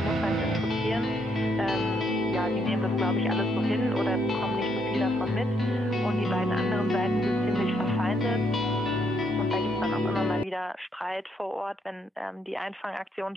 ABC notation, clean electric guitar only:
X:1
M:4/4
L:1/16
Q:1/4=92
K:Ador
V:1 name="Clean electric guitar"
A,,2 D E A2 C2 E2 A2 E2 C2 | A,,2 E2 A2 C2 E2 A2 E2 C2 | A,,2 B,2 F2 F,2 B,2 F2 B,2 F,2 | A,,2 E2 B2 D2 E2 B2 E2 D2 |]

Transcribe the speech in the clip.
Mustangs interessieren, ähm, ja, die nehmen das, glaube ich, alles so hin oder bekommen nicht so viel davon mit. Und die beiden anderen Seiten sind ziemlich verfeindet. Und da gibt's dann auch immer mal wieder Streit vor Ort, wenn ähm, die Einfangaktionen